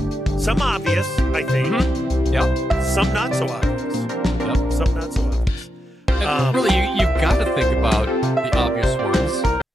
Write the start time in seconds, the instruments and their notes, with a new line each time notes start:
Already playing: analog synth pad A2 D3 G3 D4 G4, analog polysynth A3 D4 G4
0.11 closed hi-hat
0.26 analog synth bass G1, kick, closed hi-hat
0.42 analog synth bass G1, closed hi-hat
0.57 analog synth bass G1, snare
0.73 closed hi-hat
0.86 analog synth bass G2, grand piano C5, closed hi-hat
1.03 closed hi-hat
1.18 analog synth bass C2, analog synth pad C3 E3 E4, analog polysynth C4 E4 G4, kick, closed hi-hat
1.34 closed hi-hat
1.48 analog synth bass C3, grand piano C5, closed hi-hat
1.64 analog polysynth C4 E4 G4, closed hi-hat
1.79 analog synth bass C2, snare
1.95 closed hi-hat
2.10 analog synth bass C2, closed hi-hat
2.26 analog synth bass C2, closed hi-hat
2.39 analog synth bass C2, grand piano C5, closed hi-hat
2.56 closed hi-hat
2.70 analog synth bass C2, analog polysynth C4 E4 G4, grand piano E5, kick, closed hi-hat
2.87 analog synth bass C2, closed hi-hat
3.02 analog synth bass C2, snare
3.17 closed hi-hat
3.31 analog synth bass C3, grand piano D5, closed hi-hat
3.48 closed hi-hat
3.62 analog synth bass A#1, analog synth pad F3 A#3 D4 F4, analog polysynth C4 D4 A#4, grand piano C5, kick, closed hi-hat
3.78 closed hi-hat
3.94 analog synth bass A#2, closed hi-hat
4.09 analog polysynth C4 D4 A#4, closed hi-hat
4.24 analog synth bass A#1, snare
4.40 analog polysynth C4 D4 A#4, closed hi-hat
4.55 analog synth bass A#1, kick, closed hi-hat
4.70 analog synth bass A#1, closed hi-hat
4.86 analog synth bass A#1, kick, closed hi-hat
5.01 closed hi-hat
5.16 analog synth bass A#1, kick, closed hi-hat
5.32 analog synth bass A#1, closed hi-hat
5.47 kick, crash
6.08 analog synth bass C2, analog polysynth C4 F4 G4 C5, kick, crash
6.39 analog synth bass C3, closed hi-hat
6.54 analog polysynth C4 F4 G4 C5
6.69 analog synth bass C2, grand piano G5, snare, clap, closed hi-hat
6.99 analog synth bass C2, grand piano E5, kick, closed hi-hat
7.15 analog synth bass C2, analog polysynth C4 F4 G4 C5
7.30 analog synth bass C2, grand piano D5, kick, closed hi-hat
7.46 analog polysynth C4 F4 G4 C5
7.61 analog synth bass C2, grand piano C5, closed hi-hat
7.77 analog synth bass C2
7.92 analog synth bass C2, snare, clap, closed hi-hat
8.07 analog polysynth C4 F4 G4 A4
8.22 analog synth bass C3, closed hi-hat
8.37 grand piano E5
8.52 analog synth bass C2, analog polysynth C4 F4 G4 A#4, grand piano D5, kick, closed hi-hat
8.83 analog synth bass C3, grand piano C5, kick, closed hi-hat
8.99 analog polysynth C4 F4 G4 D5
9.13 analog synth bass C2, grand piano C5, snare, clap, closed hi-hat
9.44 analog synth bass C2, grand piano A#4, kick, closed hi-hat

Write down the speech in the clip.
Some obvious, I think. Mhm. Yep. Some not so obvious. Yep. Some not so obvious. And Um, really, you, you got to think about the obvious ones